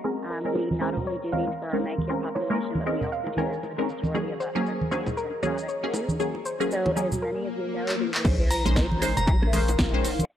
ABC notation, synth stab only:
X:1
M:4/4
L:1/16
Q:"Swing 16ths" 1/4=117
K:Bbm
V:1 name="Synth stab"
[A,CDB]2 z [A,CDB]3 [A,CDB] z3 [A,CDB] z2 [A,CDB] z2 | [A,CDB]2 z [A,B,DB]3 [A,CDB] z3 [A,CDB] z2 [A,CDB] z2 | [G,B,DA]2 z [G,B,DA]3 [G,B,DA] z3 [G,B,DA] z2 [G,B,DA] z2 | [G,B,DA]2 z [G,B,DA]3 [G,B,DA] z8 z |
[A,Dc]2 z [A,Dc]3 [A,Dc] z3 [A,Dc] z2 [A,Dc] z2 |]